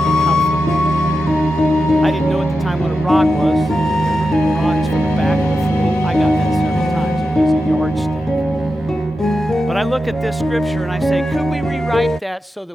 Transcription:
X:1
M:5/4
L:1/8
Q:1/4=98
K:Ebm
V:1 name="Flute"
d'2 d'2 b4 z2 | g2 b2 a2 g4- | g8 z2 | a g e f e2 d g f e |]
V:2 name="Nylon-string guitar"
E E F2 E E E D2 G | E E F2 E E E D2 G | E E F,2 E E E D2 G | A, B,2 D E2 D E G B |]
V:3 name="String section" clef=bass
[D,G,E]8- [D,G,E]2 | [A,,A,C]8- [A,,A,C]2- | [A,,A,C]8- [A,,A,C]2 | z8 z2 |]
V:4 name="Cello" clef=bass
E,,8- E,,2 | E,,8- E,,2- | E,,8- E,,2 | E,,8- E,,2 |]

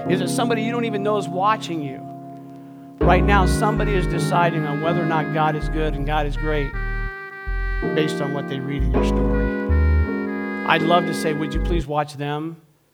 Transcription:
X:1
M:4/4
L:1/16
Q:"Swing 16ths" 1/4=81
K:Blyd
V:1 name="Muted trumpet"
z16 | z2 B2 A3 G8- G | z2 A2 =G3 G8- G | z2 B2 A3 G8- G |]
V:2 name="Upright piano"
e8- e2 z6 | [D,G,CF]6 [=D,^D,G,CF]4 [D,G,CE]6 | z8 z2 [E,A,D=G]6 | [G,CFB]6 [G,CFA]4 [G,CFA]6 |]
V:3 name="Upright piano" clef=bass
[C,E,B,]16 | z16 | z16 | z16 |]
V:4 name="Sub bass" clef=bass
z16 | B,,,3 z F,,,2 z8 =E,,,2 | D,,,4 D,,,2 z2 E,,,2 z4 z =A,,, | G,,,3 z D,,2 z8 =G,,,2 |]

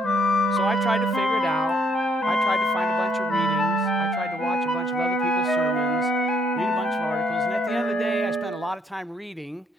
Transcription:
X:1
M:4/4
L:1/16
Q:1/4=110
K:Gmix
V:1 name="Flute"
d'4 b4 c'2 b2 a2 g2 | c'4 a4 b2 a2 g2 f2 | _a2 b2 ^f2 a2 _e2 =f2 ^f2 a2 | a2 g2 f3 e d6 z2 |]
V:2 name="Oboe"
B8 c8 | B8 A6 z2 | B16- | B8 _A6 z2 |]
V:3 name="Clarinet"
G,8 C8 | A,8 G,6 z2 | B,16 | A,8 _B,6 z2 |]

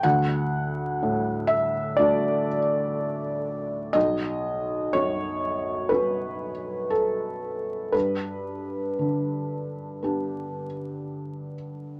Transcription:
X:1
M:4/4
L:1/8
Q:1/4=61
K:Glyd
V:1 name="Felt piano"
f3 e d z3 | ^d2 c2 B2 A2 | B6- B z |]
V:2 name="Felt piano"
D,,2 A,,2 [A,DF]4 | B,,,2 F,,2 [B,CF]4 | G,,2 D,2 [B,DG]4 |]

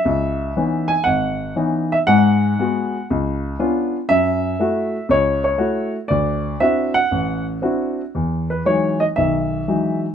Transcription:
X:1
M:4/4
L:1/8
Q:"Swing" 1/4=118
K:E
V:1 name="Grand piano"
e3 g f2 z e | f4 z4 | e4 c c2 z | =d2 e f2 z3 |
z B c d e3 z |]
V:2 name="Grand piano"
C,,2 [E,B,CD] z G,,,2 [E,B,CD] z | [G,,G,]2 [G,B,F] z C,,2 [B,C=D^E] z | F,,2 [A,EF] z C,,2 [A,EF] z | =D,,2 [=C=DEF] z A,,,2 [CDEF] z |
E,,2 [E,F,G,D] z [B,,,D,]2 [E,F,G,D] z |]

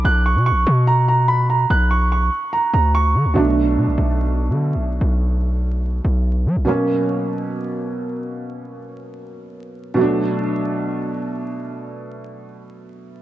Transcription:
X:1
M:4/4
L:1/16
Q:1/4=145
K:Bm
V:1 name="Grand piano"
f'2 c'2 c'4 ^a2 a2 b2 a2 | f'2 c'2 c'4 ^a2 a2 c'4 | z16 | z16 |
z16 | z16 | z16 | z16 |]
V:2 name="Felt piano" clef=bass
z16 | z16 | [B,,F,A,D]16- | [B,,F,A,D]16 |
[B,,F,^A,C]16- | [B,,F,^A,C]16 | [B,,F,A,D]16- | [B,,F,A,D]16 |]
V:3 name="808-style bass" clef=bass
B,,,3 B,,3/2 B,,,3/2 B,,8- B,,2 | B,,,6 z4 D,,4 D, D,, | B,,,4 B,, B,,, B,,,4- B,,, D,2- D,/2 B,,,2- B,,,/2 | B,,,8- B,,,2 B,,,4 F, B,,, |
z16 | z16 | z16 | z16 |]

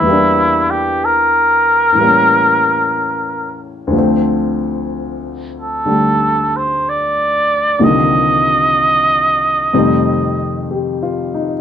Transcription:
X:1
M:4/4
L:1/8
Q:"Swing" 1/4=62
K:Dphr
V:1 name="Muted trumpet"
=E G B4- B z | z3 A2 c d2 | e6 z2 |]
V:2 name="Grand piano"
z8 | z8 | z6 (3G F E |]
V:3 name="Grand piano" clef=bass
[=E,,=E,G,B,D]4 [A,,E,G,B,^C]4 | [D,,D,F,A,C]4 [D,G,A,]4 | [C,,C,D,E,F,B,]4 [F,,C,E,G,A,C]4 |]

